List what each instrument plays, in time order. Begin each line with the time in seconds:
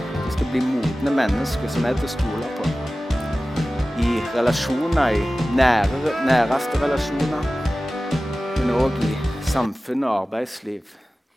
Already playing: picked electric bass A1, twelve-string acoustic guitar G3 A3 C4 F4, overdriven electric guitar G3 A3 G4 C5, tonewheel organ A3 F4 G4, reed electric piano F4 G4 A4
0.13 picked electric bass G1, twelve-string acoustic guitar A3 C4 F4, overdriven electric guitar C5, mid tom, tambourine
0.17 twelve-string acoustic guitar G3
0.26 floor tom, tambourine
0.38 picked electric bass G1, twelve-string acoustic guitar G3 B3 D4 G4, tonewheel organ B3 D4 G4, overdriven electric guitar B4, kick, ride
0.60 twelve-string acoustic guitar B3 D4 G4, ride
0.82 picked electric bass D2, twelve-string acoustic guitar G3 B3 D4 G4, snare, ride
1.04 overdriven electric guitar G3 B4, twelve-string acoustic guitar D4 G4, ride
1.08 tenor saxophone A3, twelve-string acoustic guitar B3
1.28 picked electric bass D2, twelve-string acoustic guitar G3 B3 D4 G4, tenor saxophone B3, kick, ride
1.50 tenor saxophone A3, twelve-string acoustic guitar B3 D4 G4, kick, ride
1.73 picked electric bass D2, tenor saxophone G3, twelve-string acoustic guitar G3 B3 D4 G4, snare, ride
1.96 picked electric bass G1, tenor saxophone B3, twelve-string acoustic guitar B3 D4 G4, kick, ride
2.19 picked electric bass G1, twelve-string acoustic guitar G3 B3 D4 G4, tenor saxophone D4, overdriven electric guitar B4, kick, ride
2.42 tenor saxophone B3, twelve-string acoustic guitar D4 G4, ride
2.46 twelve-string acoustic guitar B3
2.64 picked electric bass D2, twelve-string acoustic guitar G3 B3 D4 G4, tenor saxophone A3, snare, ride
2.84 overdriven electric guitar G3 B3 B4, tenor saxophone D4, twelve-string acoustic guitar G4, ride
2.90 twelve-string acoustic guitar B3 D4
3.09 picked electric bass D2, twelve-string acoustic guitar G3 B3 D4 G4, tenor saxophone E4, kick, ride
3.33 twelve-string acoustic guitar B3 D4 G4, tenor saxophone D4, kick, ride
3.54 picked electric bass D2, twelve-string acoustic guitar G3 B3 D4 G4, tenor saxophone B3, snare, ride
3.77 picked electric bass G1, twelve-string acoustic guitar B3 D4 G4, kick, ride
3.82 tenor saxophone E4
4.01 picked electric bass F1, twelve-string acoustic guitar F2 C3 F3 A3 C4 F4, tonewheel organ A3 C4 F4, tenor saxophone F4, overdriven electric guitar A4, kick, ride
4.23 twelve-string acoustic guitar A3 C4 F4, ride
4.27 twelve-string acoustic guitar F3, tenor saxophone E4
4.45 picked electric bass C2, twelve-string acoustic guitar F2 C3 F3 A3 C4 F4, snare, ride
4.51 tenor saxophone D4
4.67 twelve-string acoustic guitar A3 C4 F4, overdriven electric guitar A4, ride
4.71 twelve-string acoustic guitar F3, tenor saxophone F4
4.91 picked electric bass C2, twelve-string acoustic guitar F3 A3 C4 F4, tenor saxophone F4, kick, ride
5.13 twelve-string acoustic guitar F3 A3 C4 F4, kick, ride
5.38 picked electric bass C2, twelve-string acoustic guitar F2 C3 F3 A3 C4 F4, snare, ride
5.60 picked electric bass F1, twelve-string acoustic guitar F3 A3 C4 F4, kick, ride
5.83 picked electric bass F#1, twelve-string acoustic guitar F#3 A3 D4 F#4, tonewheel organ A3 D4 F#4, overdriven electric guitar A4, kick, ride
6.06 twelve-string acoustic guitar D4 F#4, tenor saxophone E4, ride
6.10 twelve-string acoustic guitar A3
6.27 picked electric bass A1, twelve-string acoustic guitar F#3 A3 D4 F#4, snare, ride
6.31 tenor saxophone D4
6.51 overdriven electric guitar F#3 A4, twelve-string acoustic guitar A3 D4 F#4, tenor saxophone B3, ride
6.73 picked electric bass A1, twelve-string acoustic guitar F#3 A3 D4 F#4, tenor saxophone E4, kick, ride
6.97 twelve-string acoustic guitar A3 D4 F#4, tenor saxophone D4, kick, ride
7.17 picked electric bass A1, twelve-string acoustic guitar F#3 A3 D4 F#4, snare, ride
7.21 tenor saxophone B3
7.41 picked electric bass F#1, twelve-string acoustic guitar A3 D4 F#4, tenor saxophone E4, kick, ride
7.64 picked electric bass G1, twelve-string acoustic guitar G2 D3 G3 B3 D4 G4, tonewheel organ B3 D4 G4, overdriven electric guitar B4, kick, ride
7.68 tenor saxophone D4
7.88 twelve-string acoustic guitar B3 D4 G4, tenor saxophone B3, ride, tambourine
7.92 twelve-string acoustic guitar G3
8.10 picked electric bass D2, twelve-string acoustic guitar G2 D3 G3 B3 D4 G4, tenor saxophone G3, snare, ride, tambourine
8.32 twelve-string acoustic guitar G3 B3 D4 G4, overdriven electric guitar B4, ride, tambourine
8.56 picked electric bass D2, twelve-string acoustic guitar G3 B3 D4 G4, kick, ride, tambourine
8.79 twelve-string acoustic guitar G3 B3 D4 G4, kick, ride, tambourine
9.00 picked electric bass D2, twelve-string acoustic guitar G2 D3 G3 B3 D4 G4, snare, ride, tambourine
9.24 picked electric bass G1, twelve-string acoustic guitar G3 B3 D4 G4, kick, ride, tambourine
9.47 picked electric bass G1, twelve-string acoustic guitar G2 D3 G3 B3 D4 G4, overdriven electric guitar B4, kick, ride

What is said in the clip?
de skal bli modne mennesker som er til å stole på. I relasjoner, i nære, næreste relasjoner, men òg i samfunn og arbeidsliv.